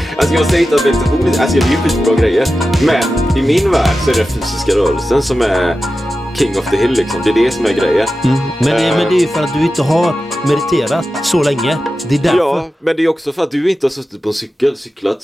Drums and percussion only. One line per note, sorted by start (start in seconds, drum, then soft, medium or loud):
0.21 open hi-hat loud
0.21 high conga medium
0.21 shaker medium
0.21 maracas medium
0.37 maracas soft
0.37 shaker soft
0.49 kick loud
0.49 snare loud
0.49 maracas medium
0.49 shaker soft
0.77 open hi-hat loud
0.77 maracas loud
0.77 shaker medium
0.93 maracas soft
0.93 shaker soft
1.06 kick loud
1.06 maracas medium
1.06 shaker soft
1.21 low conga medium
1.21 maracas soft
1.33 open hi-hat loud
1.33 maracas loud
1.33 shaker medium
1.49 high bongo medium
1.49 shaker soft
1.49 maracas soft
1.61 kick loud
1.61 snare loud
1.61 shaker soft
1.61 maracas medium
1.77 high bongo medium
1.77 maracas soft
1.89 cross-stick medium
1.89 open hi-hat loud
1.89 shaker medium
1.89 maracas medium
2.05 shaker soft
2.05 maracas soft
2.18 kick loud
2.18 shaker soft
2.18 maracas soft
2.33 maracas soft
2.45 open hi-hat loud
2.45 high conga medium
2.45 shaker medium
2.45 maracas medium
2.61 shaker soft
2.61 maracas soft
2.74 kick loud
2.74 snare loud
2.74 high bongo medium
2.74 shaker soft
2.74 maracas medium
2.89 cross-stick medium
2.89 low conga medium
2.89 maracas soft
3.02 open hi-hat loud
3.02 shaker medium
3.02 maracas medium
3.17 maracas soft
3.17 shaker soft
3.30 kick loud
3.30 high conga medium
3.30 maracas medium
3.30 shaker soft
3.45 maracas soft
3.57 kick medium
3.57 open hi-hat loud
3.57 high bongo medium
3.57 shaker medium
3.57 maracas medium
3.73 snare soft
3.73 maracas soft
3.73 shaker soft
3.85 kick loud
3.85 snare loud
3.85 high conga medium
3.85 shaker soft
3.85 maracas medium
4.01 high bongo medium
4.01 maracas soft
4.14 cross-stick medium
4.14 open hi-hat loud
4.14 shaker medium
4.14 maracas medium
4.29 maracas soft
4.29 shaker soft
4.42 crash medium
4.42 shaker soft
4.70 shaker medium
4.85 shaker soft
4.98 shaker soft
5.26 shaker medium
5.41 shaker soft
5.54 shaker soft
5.82 shaker medium
5.97 shaker soft
6.10 shaker soft
6.38 cross-stick medium
6.38 shaker medium
6.54 shaker soft
6.67 shaker soft
6.95 shaker medium
7.10 shaker soft
7.23 shaker soft
7.51 shaker medium
7.66 shaker soft
7.79 shaker soft
8.07 shaker medium
8.22 shaker soft
8.35 shaker soft
8.63 cross-stick medium
8.63 shaker medium
8.78 shaker soft
8.91 shaker soft
9.19 shaker medium
9.34 shaker soft
9.47 shaker soft
9.75 shaker medium
9.90 shaker soft
10.03 shaker soft
10.31 shaker medium
10.47 shaker soft
10.59 shaker soft
10.87 cross-stick medium
10.87 shaker medium
11.02 shaker soft
11.15 shaker soft
11.43 shaker medium
11.58 shaker soft
11.71 shaker soft
11.86 cross-stick medium
11.99 shaker medium
12.15 shaker soft
12.27 shaker soft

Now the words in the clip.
alltså jag säger inte att meditation, är- alltså det är ju skitbra grejer. Men i min värld så är det den fysiska rörelsen som är king of the hill liksom. Det är det som är grejen. Men, det, Eh. men det är ju för att du inte har mediterat så länge. Det är därför. Ja, men det är också för att du inte har suttit på en cykel, cyklat